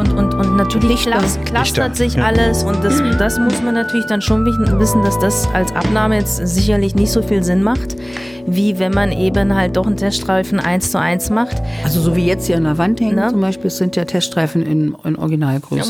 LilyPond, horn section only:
\new Staff \with { instrumentName = "Horn section" } { \time 6/8 \key b \minor \tempo 4. = 52 <e g d' g'>2~ <e g d' g'>8 r8 | <fis a d' a'>2~ <fis a d' a'>8 r8 | <g b e' b'>2~ <g b e' b'>8 r8 | r2. |
r2. | r2. | }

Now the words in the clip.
und, und, und natürlich Dichter. klas clustert Dichter, sich ja. alles und das, das muss man natürlich dann schon wi- wissen, dass das als Abnahme jetzt sicherlich nicht so viel Sinn macht, wie wenn man eben halt doch einen Teststreifen 1 zu 1 macht. Also so wie jetzt hier an der Wand hängen Ne? zum Beispiel, es sind ja Teststreifen in, in Da Originalgröße.